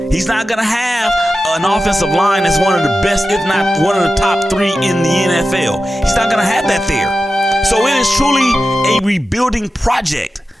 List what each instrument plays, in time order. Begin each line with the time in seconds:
Already playing: hammered dulcimer C3 C4
1.02 erhu F5
1.34 erhu A5
1.58 erhu A5
1.63 hammered dulcimer G3, erhu G5
2.28 erhu G5
2.77 erhu F5
3.24 erhu A5
3.53 hammered dulcimer G3, erhu G5
3.79 erhu G5
3.85 erhu F5
4.16 erhu F5
4.46 erhu D5
4.76 hammered dulcimer C3, erhu C5
5.09 hammered dulcimer G3
5.40 hammered dulcimer C4
6.03 erhu F5
6.50 erhu A5
6.64 hammered dulcimer G3, erhu G5
7.29 erhu G5
7.76 erhu A5
7.80 erhu A5 C6
7.92 erhu C6
8.40 erhu D6
8.54 hammered dulcimer C3, erhu C6
8.88 hammered dulcimer G3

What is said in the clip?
He's not going to have an offensive line that's one of the best, if not one of the top three in the NFL. He's not going to have that there. So it is truly a rebuilding project